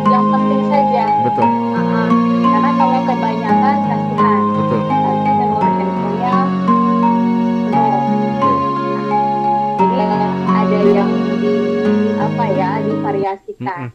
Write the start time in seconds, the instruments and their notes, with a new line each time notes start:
Already playing: harp G#2 D#3 A#3 C#4, string section G#3 D#4 C5
0.05 harp G#3, celesta C6
0.39 harp C4
0.74 celesta G#5
1.08 celesta G#5
1.41 harp A#2, string section A#3 F4 C#5, celesta A#5
1.76 harp F3
2.10 harp A#3, celesta C#6
2.44 harp C#4, celesta C6
2.80 celesta A#5
3.47 harp G#2, string section G#3 D#4, celesta G#5
3.84 harp D#3
4.18 harp G#2, string section D#4 C5, celesta C6
4.54 harp D#3
4.90 harp C4, celesta G#5
5.25 harp D#4, celesta G#5
5.61 harp F#2, string section A#3 F#4 C#5, celesta A#5
5.96 harp C#3
6.32 harp F#3, celesta C#6
6.68 harp A#3, celesta C6
7.03 celesta A#5
7.71 harp C#3, string section G#3 F4, celesta G#5
8.07 harp G#3
8.42 harp C#4, celesta C6
8.76 harp F4
9.11 celesta G#5
9.44 celesta G#5
9.78 harp F#2, string section A#3 F#4 C#5, celesta A#5
10.13 harp C#3
10.47 harp F#3, celesta C#6
10.82 harp A#3
11.84 harp G#2, string section G#3 D#4
12.20 harp D#3
12.55 harp C#4
12.90 harp D#4